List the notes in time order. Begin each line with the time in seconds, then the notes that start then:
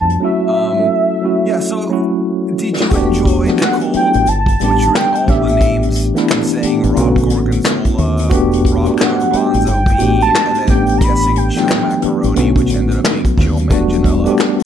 Already playing: F2 F#3 G3 A3 B3 D4 A5
0.10 closed hi-hat
0.20 F#3 A3 C#4 E4
0.24 F#4 E5
0.75 F#3 A3 C#4 E4
0.80 A4
1.22 F#3 A3 C#4 E4 F#4
1.89 F#3 A3 C#4 E4 F#4
2.80 snare
2.90 E1 A3 B3 D4 F#4, kick, closed hi-hat, shaker
2.94 G4
3.12 closed hi-hat, shaker
3.25 kick, closed hi-hat
3.45 F#3 A3 B3 D4, snare, closed hi-hat, shaker
3.49 F#4
3.58 finger snap, snare, shaker
3.63 F#5, clap
3.80 closed hi-hat, shaker
3.92 F#3 A3 B3 D4 E4, muted fingered electric bass stroke, closed hi-hat
3.97 G5
4.13 A1, closed hi-hat, shaker
4.26 G1 A5, closed hi-hat, shaker
4.46 kick, closed hi-hat, shaker
4.59 A1 G3 A3 B3 D4, closed hi-hat, shaker
4.64 G4
4.81 closed hi-hat, shaker
4.95 G5, finger snap, snare, clap, shaker
5.15 closed hi-hat, shaker
5.26 A1 E3 A3 B3 D4 E5, kick, closed hi-hat
5.30 G4, snare
5.48 closed hi-hat, shaker
5.61 kick, closed hi-hat, shaker
5.83 closed hi-hat, shaker
5.96 closed hi-hat
6.14 E3 A3 B3 D4 E4, snare, closed hi-hat, shaker
6.28 finger snap, snare, clap, shaker
6.50 closed hi-hat, shaker
6.61 E3 A3 B3 D4, muted fingered electric bass stroke, closed hi-hat
6.65 G4
6.83 A1, closed hi-hat, shaker
6.95 B1 C#3 A3 B3 C#4, closed hi-hat, shaker
7.00 D3 F#4
7.16 kick, closed hi-hat, shaker
7.30 A1, closed hi-hat, shaker
7.52 closed hi-hat, shaker
7.65 finger snap, snare, clap, shaker
7.85 kick, closed hi-hat, shaker
7.98 D#2, closed hi-hat
8.17 closed hi-hat, shaker
8.30 E1 A3 B3 D4 F#4, kick, closed hi-hat, shaker
8.34 G4
8.52 closed hi-hat, shaker
8.65 kick, closed hi-hat
8.84 A3 B3 D4 F#4 G4, closed hi-hat, shaker
8.98 finger snap, snare, shaker
9.02 F#5, clap
9.20 closed hi-hat, shaker
9.32 G3 A3 B3 D4 G4, muted fingered electric bass stroke, closed hi-hat
9.36 G5
9.54 A1, closed hi-hat, shaker
9.66 G1, closed hi-hat, shaker
9.86 kick, closed hi-hat, shaker
9.98 A1 A3 B3 D4 F#4, closed hi-hat, shaker
10.03 G4
10.21 A5, closed hi-hat, shaker
10.35 finger snap, snare, clap, shaker
10.54 closed hi-hat, shaker
10.66 A1 E3 A3 B3 C#4 G4 G5, kick, snare, closed hi-hat
10.75 D4
10.87 closed hi-hat, shaker
10.98 A#5, kick, closed hi-hat, shaker
11.04 B5
11.23 closed hi-hat, shaker
11.36 G5, closed hi-hat
11.54 E3 A3 B3 D4, snare, closed hi-hat, shaker
11.59 F#3
11.68 finger snap, snare, clap, shaker
11.90 closed hi-hat, shaker
12.01 E3 A3 B3 D4, muted fingered electric bass stroke, closed hi-hat
12.05 G4
12.23 A1, closed hi-hat, shaker
12.35 B1 D3 A3 B3 C#4, closed hi-hat, shaker
12.39 F#4
12.56 kick, closed hi-hat, shaker
12.69 A1, closed hi-hat, shaker
12.91 closed hi-hat, shaker
13.05 finger snap, snare, clap, shaker
13.25 kick, closed hi-hat, shaker
13.38 D#2, kick, snare, open hi-hat
13.57 closed hi-hat, shaker
13.69 E1 G3 A3 B3 D4 F#4, kick, closed hi-hat, shaker
13.92 closed hi-hat, shaker
14.04 kick, closed hi-hat
14.24 G3 A3 B3 D4 G4, closed hi-hat, shaker
14.38 finger snap, snare, clap, shaker
14.59 D5